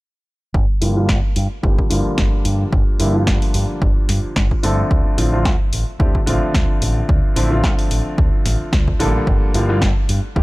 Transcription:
0.54 fingered electric bass G1, kick
0.81 fingered electric bass G2, grand piano D3 F3 G3 A#3 F4, open hi-hat
0.96 grand piano D3 F3 G3 A#3 F4
1.09 fingered electric bass G1, kick, snare
1.36 fingered electric bass G2, open hi-hat
1.63 fingered electric bass G1, grand piano D3 F3 G3 A#3 G4, kick
1.79 kick
1.90 fingered electric bass G2, grand piano D3 F3 G3 A#3 F4, open hi-hat
2.06 muted fingered electric bass stroke
2.18 fingered electric bass G1, kick, snare
2.45 fingered electric bass G2, open hi-hat
2.72 fingered electric bass G1, kick
2.99 fingered electric bass G2, grand piano D3 F3 G3 A#3 E4, open hi-hat
3.14 grand piano D3 F3 G3 A#3 F4
3.27 fingered electric bass G1, kick, snare
3.42 open hi-hat
3.54 fingered electric bass G2, open hi-hat
3.82 fingered electric bass G1, kick
4.09 fingered electric bass G2, snare, open hi-hat
4.24 muted fingered electric bass stroke
4.36 fingered electric bass G1, kick, snare
4.51 kick
4.63 fingered electric bass G2, grand piano D3 F3 A3 C4 A4, open hi-hat
4.91 fingered electric bass D2, kick
5.17 fingered electric bass A1, grand piano D3 F3 A3 C4 F4, open hi-hat
5.32 grand piano D3 F3 A3 C4 F4
5.45 fingered electric bass D2, kick, snare
5.73 fingered electric bass A1, open hi-hat
5.99 fingered electric bass D2, grand piano D3 F3 A3 C4 G4, kick
6.15 kick
6.26 fingered electric bass A1, grand piano D3 F3 A3 C4 F4, open hi-hat
6.43 muted fingered electric bass stroke
6.54 fingered electric bass D2, kick, snare
6.82 fingered electric bass A1, open hi-hat
7.09 fingered electric bass D2, kick
7.36 fingered electric bass A1, grand piano D3 F3 A3 C4 E4, open hi-hat
7.51 grand piano D3 F3 A3 C4 F4
7.64 fingered electric bass D2, kick, snare
7.79 open hi-hat
7.91 fingered electric bass A1, open hi-hat
8.18 fingered electric bass D2, kick
8.46 fingered electric bass A1, snare, open hi-hat
8.61 muted fingered electric bass stroke
8.73 fingered electric bass D2, kick, snare
8.88 kick
8.99 fingered electric bass A1, grand piano D3 F3 G3 A#3 A4, open hi-hat
9.27 fingered electric bass G1, kick
9.54 fingered electric bass G2, grand piano D3 F3 G3 A#3 F4, open hi-hat
9.69 grand piano D3 F3 G3 A#3 F4
9.82 fingered electric bass G1, kick, snare
10.09 fingered electric bass G2, open hi-hat
10.36 fingered electric bass G1, grand piano D3 F3 G3 A#3 G4, kick

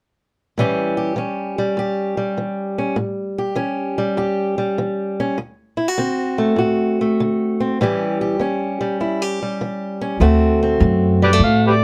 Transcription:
0.58 steel-string acoustic guitar A2 E3 G3 C#4 G4
0.97 steel-string acoustic guitar G4
1.16 steel-string acoustic guitar E3 C#4
1.58 steel-string acoustic guitar G3
1.77 steel-string acoustic guitar E2 G4
2.17 steel-string acoustic guitar G3
2.38 steel-string acoustic guitar E3
2.78 steel-string acoustic guitar C#4
2.96 steel-string acoustic guitar A2
3.38 steel-string acoustic guitar G4
3.56 steel-string acoustic guitar E3 C#4
3.98 steel-string acoustic guitar G3
4.17 steel-string acoustic guitar E2 G4
4.58 steel-string acoustic guitar G3
4.78 steel-string acoustic guitar E3
5.20 steel-string acoustic guitar C#4
5.38 steel-string acoustic guitar D2
5.77 steel-string acoustic guitar E4
5.88 steel-string acoustic guitar F#4
5.98 steel-string acoustic guitar D3 C4
6.38 steel-string acoustic guitar A3
6.56 steel-string acoustic guitar A2 F#4
7.01 steel-string acoustic guitar A3
7.20 steel-string acoustic guitar D3
7.60 steel-string acoustic guitar C4
7.81 steel-string acoustic guitar A2 E3 G3 C#4 G4
8.21 steel-string acoustic guitar G4
8.40 steel-string acoustic guitar E3 C#4
8.81 steel-string acoustic guitar G3
9.00 steel-string acoustic guitar E2 E4
9.22 steel-string acoustic guitar G4
9.42 steel-string acoustic guitar G3
9.61 steel-string acoustic guitar E3
10.01 steel-string acoustic guitar C#4
10.20 upright bass D2, steel-string acoustic guitar D2 A3 C4 F#4
10.63 steel-string acoustic guitar C4
10.80 upright bass F#2, steel-string acoustic guitar D3
11.22 steel-string acoustic guitar G3, harmonica G4 B4 D5
11.33 steel-string acoustic guitar A3
11.39 upright bass A2
11.44 steel-string acoustic guitar A2, harmonica F5
11.67 harmonica G4 B4 D5

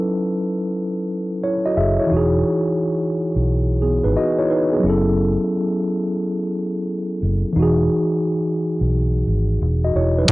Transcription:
Already playing: tine electric piano F#3 C#4 D#4 E4 A4 B4
1.44 tine electric piano E4 C#5
1.66 tine electric piano F#4 D#5
1.77 fingered electric bass F#1, tine electric piano G#4 E5
2.00 tine electric piano E4 C#5
2.07 tine electric piano E3 D#4
2.11 fingered electric bass E1, tine electric piano F#4
2.17 tine electric piano G#4
3.36 fingered electric bass B1
3.82 tine electric piano B3 G#4
4.04 fingered electric bass G#1, tine electric piano D#4 B4
4.17 tine electric piano F#4 D#5
4.39 tine electric piano E4 C#5
4.50 tine electric piano D#4 B4
4.73 tine electric piano B3 G#4
4.80 tine electric piano F#3 C#4
4.84 fingered electric bass F#1, tine electric piano E4
4.89 tine electric piano A4
7.23 fingered electric bass F#1
7.53 fingered electric bass E1, tine electric piano E3 D#4
7.59 tine electric piano F#4 G#4
8.81 fingered electric bass B1
9.27 fingered electric bass G#1
9.62 fingered electric bass E1
9.85 tine electric piano F#4 D#5
9.95 fingered electric bass E1, tine electric piano E4 C#5
10.18 tine electric piano D#4 B4
10.25 tine electric piano F#3, closed hi-hat

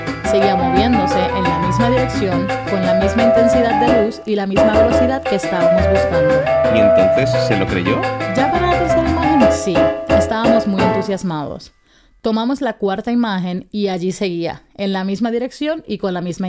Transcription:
Already playing: upright bass A1, grand piano E3 E4 E5
0.07 cowbell, high conga, maracas
0.24 upright bass E2, grand piano G3 G4 G5, bansuri E5, cowbell, high conga, low agogo, maracas
0.41 bansuri G5, cowbell, high conga, low conga, low agogo, claves, maracas
0.58 grand piano C3 C4 C5, bansuri G#5, high conga, low conga
0.64 bansuri G5
0.76 upright bass E2, cowbell, high conga, low timbale, low agogo, maracas
0.93 grand piano D3 D4 D5, bansuri G#5, high conga, low agogo, claves, maracas
1.10 grand piano B2 B3 B4, cowbell, high conga, maracas
1.28 bansuri B5, high conga, low agogo
1.44 grand piano D3 D4 D5, cowbell, high conga, low agogo, claves, maracas
1.62 upright bass B1, cowbell, high conga, maracas
1.80 grand piano B3 B4 B5, cowbell, high conga, low agogo, maracas
1.97 grand piano E3 E4 E5, high conga, low agogo, claves, maracas
2.14 upright bass A1, cowbell, high conga, maracas
2.31 grand piano C4 C5 C6, high conga, low agogo, maracas
2.49 cowbell, high conga, low agogo, claves, maracas
2.66 grand piano E3 E4 E5, high conga, low agogo, maracas
2.83 bansuri E5, cowbell, high conga, maracas
3.01 upright bass E2, grand piano G3 G4 G5, bansuri D5, cowbell, high conga, low agogo, maracas
3.18 bansuri E5, cowbell, high conga, low conga, low agogo, claves, maracas
3.35 grand piano C3 C4 C5, high conga, low conga, maracas
3.52 upright bass E2, cowbell, high conga, low agogo, maracas
3.70 grand piano D3 D4 D5, bansuri G#5, low agogo, claves, maracas
3.87 upright bass E2, grand piano D4 E4 G#4, bansuri E5, cowbell, high conga, high timbale, claves, maracas
4.56 upright bass E2, grand piano D4 E4 G#4, bansuri E5, cowbell, high conga, high timbale, claves, maracas
4.73 upright bass E2, grand piano D4 E4 G#4, bansuri E5, cowbell, high conga, high timbale, claves, maracas
4.90 upright bass E2, grand piano D4 E4 G#4, bansuri E5, cowbell, high conga, high timbale, claves, maracas
5.25 cowbell, high conga, low agogo, claves, maracas
5.43 grand piano E3 E4 E5, high conga, low agogo, maracas
5.60 bansuri E5, cowbell, high conga, maracas
5.77 upright bass E2, grand piano G3 G4 G5, bansuri D#5, cowbell, high conga, low agogo, maracas
5.83 bansuri D5
5.95 cowbell, high conga, low conga, low agogo, claves, maracas
6.12 grand piano C3 C4 C5, bansuri C5, high conga, maracas
6.29 upright bass E2, cowbell, high conga, low agogo, maracas
6.46 grand piano D3 D4 D5, bansuri E5, low agogo, claves, maracas
6.64 grand piano B2 B3 B4, cowbell, high conga, maracas
6.82 high conga, low agogo
6.98 grand piano D3 D4 D5, cowbell, high conga, low agogo, claves, maracas
7.16 upright bass B1, cowbell, high conga, maracas
7.33 grand piano B3 B4 B5, cowbell, high conga, low agogo, maracas
7.50 grand piano E3 E4 E5, high conga, low agogo, claves, maracas
7.67 upright bass A1, cowbell, high conga, maracas
7.85 grand piano C4 C5 C6, high conga, low agogo, maracas
8.03 cowbell, high conga, low agogo, claves, maracas
8.20 grand piano E3 E4 E5, high conga, low agogo, maracas
8.38 bansuri G5, cowbell, high conga, maracas
8.54 upright bass C2, grand piano G3 G4 G5, bansuri F5, cowbell, high conga, low agogo, maracas
8.71 cowbell, high conga, low conga, low agogo, claves, maracas
8.89 grand piano C3 C4 C5, bansuri E5, high conga, low conga
9.05 upright bass E2, bansuri F5, cowbell, high conga, low agogo, maracas
9.22 grand piano D3 D4 D5, bansuri G#5, high conga, low agogo, claves, maracas
9.40 upright bass E2, grand piano D4 E4 G#4, bansuri E5, cowbell, high conga, high timbale, claves, maracas
9.75 upright bass E2, grand piano D4 E4 G#4, bansuri E5, cowbell, high conga, high timbale, claves, maracas
10.09 upright bass E2, grand piano D4 E4 G#4, bansuri E5, cowbell, high conga, high timbale, claves, maracas
10.44 upright bass E2, grand piano D4 E4 G#4, bansuri E5, cowbell, high conga, high timbale, claves, maracas
10.78 upright bass A1, grand piano A3 E4 G4 A4 C5 E5, bansuri A5, low bongo, low conga, low timbale, claves, maracas

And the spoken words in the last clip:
Seguía moviéndose en la misma dirección, con la misma intensidad de luz y la misma velocidad que estábamos buscando. ¿Y entonces se lo creyó? Ya para la tercera imagen, sí, estábamos muy entusiasmados. Tomamos la cuarta imagen y allí seguía, en la misma dirección y con la misma